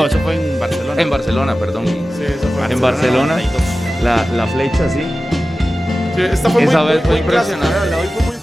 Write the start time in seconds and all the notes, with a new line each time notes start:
Already playing: D4 A4 C5 D5
0.11 F2 F3 A3 D4 A4 C5, kick, open hi-hat
0.41 D4 A4 C5
0.70 A3 D4 A4 C5, snare, open hi-hat
0.98 A4 C5
1.02 D4
1.13 kick
1.27 F2 F3 A3 D4 A4 C5, kick, open hi-hat
1.56 A4 C5
1.60 D4
1.84 F3 A3 D4 A4 C5, snare, open hi-hat
2.12 A4 C5
2.17 D4
2.28 kick
2.40 F2 F3 A3 D4 A4 C5, kick, open hi-hat
2.70 D4 A4 C5
3.00 A3 D4 A4 E5, snare, open hi-hat
3.04 C5
3.31 D4 A4 C5 F5
3.44 kick
3.58 F2 F3 A3 C4 F4 A4, kick, crash
3.62 C5
3.86 C4 F4 C5 F5, ride
4.02 kick
4.15 F2 A3 C4 F4, snare, ride
4.19 C5
4.44 C4 F4 C5 A5, ride
4.70 E2 E3 G3 C4 E4 G4 C5 E5, kick, ride
5.00 C4 E4 C5 F5, ride
5.28 E2 G3 C4 E4 C5, ride
5.32 snare
5.56 F2 A3 C4 F4 A4 F5, kick, ride
5.61 F3 C4 A4
5.87 F3 A3 C4 F4 A4, ride
6.17 C4 F4 A4, ride
6.32 kick
6.43 F3 A3 C4 F#5 G5
6.47 F4 A4, snare, ride
6.74 C4 F4 A4 F5, ride
6.89 D#5
7.03 D#2 D#3 G3 A#3 D4 D#4 G4 A#4 E5, kick, ride
7.32 D4 G4 A#4 C5 D#5, ride
7.62 D#2 A#3 D4 G4 A#4 D5, snare, ride
7.91 G4 A#4 F5, ride
7.96 D4
8.19 F2 F3 A3 C4 F4 A4 C5, kick, ride, tambourine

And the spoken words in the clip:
flecha. eso fue en Barcelona. En Barcelona, perdón. Sí. Sí, esa fue En Barcelona. 92. La, la flecha, sí. Sí, esta fue Esa muy, vez muy- fue muy clásica, impresionante. ¿verdad? La hoy fue muy,